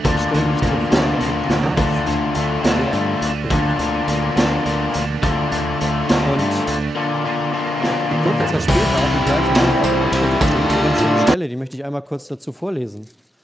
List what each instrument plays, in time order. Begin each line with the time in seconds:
Already playing: overdriven electric guitar D4
0.04 fingered electric bass D2, overdriven electric guitar D3 A#3 D4 F4, kick, closed hi-hat
0.34 fingered electric bass D2, overdriven electric guitar D3 A#3 D4 F4, closed hi-hat
0.62 fingered electric bass D2, overdriven electric guitar D3 A#3 D4 F4, kick, closed hi-hat
0.90 fingered electric bass D2, overdriven electric guitar D3 A#3 D4 F4, snare, closed hi-hat
1.19 fingered electric bass D2, overdriven electric guitar D3 A#3 D4 F4, closed hi-hat
1.49 fingered electric bass D2, overdriven electric guitar D4, snare
1.63 floor tom
1.77 fingered electric bass D2, overdriven electric guitar D3 A3 D4 F4, kick, closed hi-hat
2.06 fingered electric bass D2, overdriven electric guitar D3 A3 D4 F4, closed hi-hat
2.34 fingered electric bass D2, overdriven electric guitar D3 A3 D4 F4, closed hi-hat
2.63 fingered electric bass D2, overdriven electric guitar D3 A3 D4 F4, snare, closed hi-hat
2.92 fingered electric bass G2, overdriven electric guitar D3 A3 D4 F4, closed hi-hat
3.22 fingered electric bass D2, overdriven electric guitar D4, closed hi-hat
3.50 fingered electric bass D2, overdriven electric guitar D3 A#3 D4 F4, kick, closed hi-hat
3.79 fingered electric bass D2, overdriven electric guitar D3 A#3 D4 F4, closed hi-hat
4.08 fingered electric bass D2, overdriven electric guitar D3 A#3 D4 F4, closed hi-hat
4.36 fingered electric bass D2, overdriven electric guitar D3 A#3 D4 F4, snare, closed hi-hat
4.65 fingered electric bass D2, overdriven electric guitar D3 A#3 D4 F4, closed hi-hat
4.93 fingered electric bass D2, overdriven electric guitar D4, closed hi-hat
5.22 fingered electric bass D2, overdriven electric guitar D3 A3 D4 F4, kick, closed hi-hat
5.52 fingered electric bass D2, overdriven electric guitar D3 A3 D4 F4, closed hi-hat
5.80 fingered electric bass D2, overdriven electric guitar D3 A3 D4 F4, closed hi-hat
6.09 fingered electric bass D2, overdriven electric guitar D3 A3 D4 F4, snare, closed hi-hat
6.38 fingered electric bass G2, overdriven electric guitar D3 A3 D4 F4, closed hi-hat
6.67 fingered electric bass D2, overdriven electric guitar D4, closed hi-hat
6.95 overdriven electric guitar D3 A#3 D4 F4
7.24 overdriven electric guitar D3 A#3 D4 F4
7.53 overdriven electric guitar D3 A#3 D4 F4
7.82 overdriven electric guitar D3 A#3 D4 F4, snare
8.11 overdriven electric guitar D3 A#3 D4 F4, high tom
8.25 mid tom
8.39 overdriven electric guitar D4, mid tom
8.54 floor tom
8.68 fingered electric bass C2, overdriven electric guitar C3 E3 G3 C4 E4, analog synth pad E4 C5 G5, kick, crash, tambourine
8.97 fingered electric bass C2, overdriven electric guitar C3 E3 G3 C4 E4, ride
9.26 fingered electric bass C2, ride, tambourine
9.54 overdriven electric guitar C3 E3 G3 C4 E4, snare, ride
9.83 fingered electric bass C2, overdriven electric guitar C3 E3 G3 C4 E4, ride, tambourine
10.12 fingered electric bass C2, overdriven electric guitar C3 E3 G3 C4 E4, ride
10.41 fingered electric bass D2, overdriven electric guitar D3 A3 D4 F4, analog synth pad F4 D5 A5, kick, ride, tambourine
10.70 fingered electric bass D2, overdriven electric guitar D3 A3 D4 F4, ride
10.98 fingered electric bass A2, ride, tambourine
11.27 fingered electric bass D2, overdriven electric guitar D3 A3 D4 F4, snare, ride